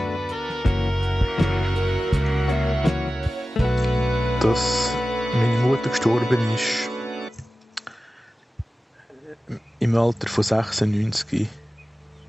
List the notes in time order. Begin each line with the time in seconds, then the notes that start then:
Already playing: F#2 A3 B3 D4 F#4 A4 B4 D5 A5
0.29 A#4, closed hi-hat
0.49 snare
0.65 F#1 E3 A#3 C#4 E4 F#4 A#4 E5 F#5, kick, closed hi-hat
1.03 closed hi-hat
1.21 kick
1.38 F#1 E3 A#3 C#4 F#4 A#4, snare, closed hi-hat
1.76 F#4 A#4, closed hi-hat
2.13 C#2 F#4 A#4, kick, closed hi-hat
2.48 A#3 C#4 F#4 C#5 E5, closed hi-hat
2.84 E3 A#3 C#4 F#4 C#5, snare, closed hi-hat
3.06 snare
3.23 open hi-hat
3.56 B1 A3 C#4 D4 F#4 F#5, kick, crash
3.60 A4 B4
3.65 F#4